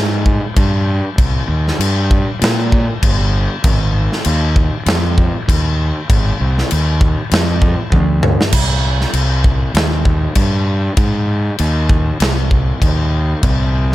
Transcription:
Already playing: G#2
0.26 kick
0.56 G2, kick, crash
1.18 C2, kick, crash
1.48 D#2
1.68 snare
1.79 G2, crash
2.11 kick
2.42 A#2, snare, crash
2.72 kick
3.03 G1, kick, crash
3.64 G#1, kick, crash
4.12 snare
4.25 D#2, crash
4.56 kick
4.86 F2, snare, crash
5.18 kick
5.48 D#2, kick, crash
6.10 G#1, kick, crash
6.40 C2
6.58 snare
6.71 D#2, crash
7.01 kick
7.31 F2, snare, crash
7.62 kick
7.92 D2, kick, high tom
8.23 mid tom
8.41 snare
8.53 C2, kick, crash
9.01 snare
9.13 C2, crash
9.44 kick
9.74 D#2, snare, crash
10.05 kick
10.35 G2, kick, crash
10.97 G#2, kick, crash
11.59 D#2, crash
11.89 kick
12.20 C2, snare, crash
12.51 kick
12.82 D#2, kick, crash
13.43 C2, kick, crash

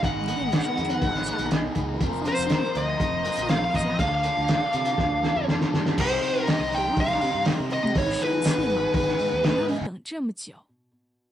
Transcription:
Already playing: D#5
0.01 G#1 G#2 D#3 G#3 B3 D#4 G#4 F#5 G#5 B5, kick, closed hi-hat
0.05 F#5
0.26 G#3 B3 D#4 G#4, closed hi-hat
0.41 G#1
0.51 G#2 D#3 G#3 B3 D#4 G#4, snare, closed hi-hat
0.77 F2, closed hi-hat
0.90 closed hi-hat
1.02 G#1, kick, closed hi-hat
1.15 snare
1.26 G#3 B3 D#4 G#4, closed hi-hat
1.38 B1, closed hi-hat
1.51 G#3 B3 D#4 G#4, snare, closed hi-hat
1.75 C#2 G#3 B3 D#4 G#4, kick, closed hi-hat
2.00 F1 F3 C4 F4 A#4 F5 A#5 C6, kick, closed hi-hat
2.04 C5
2.24 C4 F4 A#4 C5, closed hi-hat
2.38 F1
2.49 F3 C4 F4 A#4, snare, closed hi-hat
2.75 D2 D#5, closed hi-hat
3.00 F1, kick, closed hi-hat
3.23 C4 F4 A#4, closed hi-hat
3.37 A#1, closed hi-hat
3.48 F3 C4 F4 A#4 F5, snare, closed hi-hat
3.74 A1 C4 F4 A#4 D#5, kick, closed hi-hat
3.98 D2 D3 D4 F4 A4 D5 F5 A5 D6, kick, closed hi-hat
4.23 D4 F4 A4, closed hi-hat
4.37 D2
4.48 D3 D4 F4 A4, snare, closed hi-hat
4.73 C3, closed hi-hat
4.85 closed hi-hat
4.98 D2, kick, snare
5.23 D4 F4 A4, snare
5.36 F2
5.47 D3 D4 F4 A4, snare
5.61 snare
5.72 G2 D4 F4 A4, snare
5.86 snare
5.97 C2 C3 G3 C4 D#4 G4 C5 D#5 G5 A#5 C6, kick, crash
6.23 open hi-hat
6.46 C3 G3 C4 D#4 G4 D#5, snare, open hi-hat
6.59 C2
6.72 G5, open hi-hat
6.97 C2 F5, kick, open hi-hat
7.10 snare
7.20 C3 C4 D#4 G4, open hi-hat
7.34 G2
7.45 G3 C4 D#4 G4, snare, open hi-hat
7.60 C3
7.69 C4 D#4 G4 D#5, open hi-hat
7.84 C3
7.94 G#1 G#2 D#3 G#3 B3 D#4 G#4 F#5 G#5 B5, kick, open hi-hat
7.98 C#5
8.20 B4, open hi-hat
8.42 G#2 D#3 G#3 B3 D#4 G#4, snare, open hi-hat
8.58 G#1
8.70 open hi-hat
8.94 G#1, kick, open hi-hat
9.08 snare
9.17 G#2 G#3 B3 D#4 G#4, open hi-hat
9.33 D#2
9.42 G#3 B3 D#4 G#4, snare, open hi-hat
9.57 G#2
9.68 G#3 B3 D#4 G#4, open hi-hat
9.81 F#1

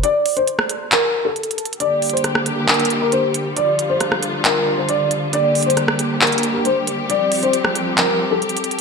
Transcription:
0.03 D5, closed hi-hat
0.26 closed hi-hat, open hi-hat
0.37 C5, closed hi-hat
0.47 closed hi-hat
0.59 cross-stick
0.69 closed hi-hat
0.92 A#4, clap, closed hi-hat
1.25 A4
1.36 closed hi-hat
1.43 closed hi-hat
1.51 closed hi-hat
1.58 closed hi-hat
1.65 closed hi-hat
1.73 closed hi-hat
1.80 D3 G3 A#3 G4 D5, closed hi-hat
2.02 closed hi-hat, open hi-hat
2.10 C5, closed hi-hat
2.17 closed hi-hat
2.24 cross-stick, closed hi-hat
2.35 cross-stick
2.46 closed hi-hat
2.68 A#4, clap, closed hi-hat
2.74 closed hi-hat
2.80 closed hi-hat
2.85 closed hi-hat
2.90 closed hi-hat
3.02 A#4
3.12 C5, closed hi-hat
3.34 closed hi-hat
3.56 D3 F3 F4 D5, closed hi-hat
3.79 closed hi-hat
3.90 C5
4.00 cross-stick, closed hi-hat
4.12 cross-stick
4.23 closed hi-hat
4.45 A#4, clap, closed hi-hat
4.78 C5
4.89 D5, closed hi-hat
5.11 closed hi-hat
5.33 G3 A#3 G4 D5, closed hi-hat
5.55 closed hi-hat, open hi-hat
5.63 C5, closed hi-hat
5.70 closed hi-hat
5.77 cross-stick, closed hi-hat
5.88 cross-stick
5.99 closed hi-hat
6.21 A#4, clap, closed hi-hat
6.27 closed hi-hat
6.32 closed hi-hat
6.38 closed hi-hat
6.43 closed hi-hat
6.55 A#4
6.65 C5, closed hi-hat
6.87 closed hi-hat
7.09 F3 C4 D5, closed hi-hat
7.32 closed hi-hat, open hi-hat
7.43 C5, closed hi-hat
7.53 closed hi-hat
7.65 cross-stick
7.75 closed hi-hat
7.98 A#4, clap, closed hi-hat
8.31 A4
8.42 closed hi-hat
8.49 closed hi-hat
8.57 closed hi-hat
8.64 closed hi-hat
8.71 closed hi-hat

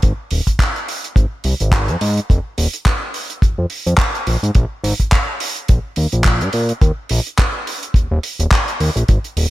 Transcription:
0.02 G#1, kick, closed hi-hat
0.31 D#1, open hi-hat
0.47 kick, closed hi-hat
0.59 kick, clap, closed hi-hat
0.76 closed hi-hat
0.89 open hi-hat
1.04 closed hi-hat
1.16 G#1, kick, closed hi-hat
1.44 C2, open hi-hat
1.60 G#1, closed hi-hat
1.72 kick, clap, closed hi-hat
1.88 F2, closed hi-hat
2.01 G#2, open hi-hat
2.17 closed hi-hat
2.30 F1, kick, closed hi-hat
2.58 D#1, open hi-hat
2.73 closed hi-hat
2.86 kick, clap, closed hi-hat
3.14 open hi-hat
3.30 closed hi-hat
3.42 F2, kick, closed hi-hat
3.58 F2
3.70 open hi-hat
3.86 F2, closed hi-hat
3.98 kick, clap, closed hi-hat
4.15 closed hi-hat
4.27 A#1, open hi-hat
4.43 G#2, closed hi-hat
4.55 A#1, kick, closed hi-hat
4.84 G#1, open hi-hat
5.00 kick, closed hi-hat
5.12 kick, clap, closed hi-hat
5.40 open hi-hat
5.55 closed hi-hat
5.68 A#1, kick, closed hi-hat
5.96 D#2, open hi-hat
6.12 A#1, closed hi-hat
6.24 kick, clap, closed hi-hat
6.41 G2, closed hi-hat
6.53 A#2, open hi-hat
6.69 closed hi-hat
6.81 D#2, kick, closed hi-hat
7.09 A#1, open hi-hat
7.27 closed hi-hat
7.38 kick, clap, closed hi-hat
7.67 open hi-hat
7.83 closed hi-hat
7.94 D#1, kick, closed hi-hat
8.11 D#1
8.23 open hi-hat
8.39 D#1, closed hi-hat
8.51 kick, clap, closed hi-hat
8.68 closed hi-hat
8.80 D#2, open hi-hat
8.96 A#1, closed hi-hat
9.08 G#1, kick, closed hi-hat
9.24 closed hi-hat
9.37 D#1, open hi-hat

